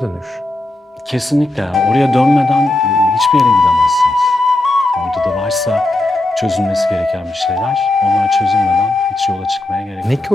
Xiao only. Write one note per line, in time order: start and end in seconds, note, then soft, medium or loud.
1.74 2.68 G5 medium
2.67 3.21 A5 medium
3.20 4.66 B5 medium
4.65 4.82 C#6 medium
4.81 4.95 B5 medium
4.94 5.00 G5 medium
5.00 5.06 G5 soft
5.05 5.16 F#5 medium
5.15 5.31 E5 medium
5.30 5.72 D5 medium
5.70 5.79 E5 medium
5.78 5.87 F#5 medium
5.85 5.95 E5 medium
5.93 6.01 F#5 medium
6.00 6.11 E5 medium
6.09 6.17 F#5 medium
6.15 6.25 E5 medium
6.23 6.33 F#5 medium
6.31 6.41 E5 medium
6.40 6.50 F#5 medium
6.48 6.58 E5 medium
6.56 6.67 F#5 medium
6.65 7.14 E5 medium
7.40 7.58 F#5 medium
7.57 7.66 A5 medium
7.65 9.75 G5 medium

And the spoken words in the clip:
dönüş. Kesinlikle ya. Oraya dönmeden e, hiçbir yere gidemezsiniz. Orada da varsa çözülmesi gereken bir şeyler, onlar çözülmeden hiç yola çıkmaya gerek yok. Ne ki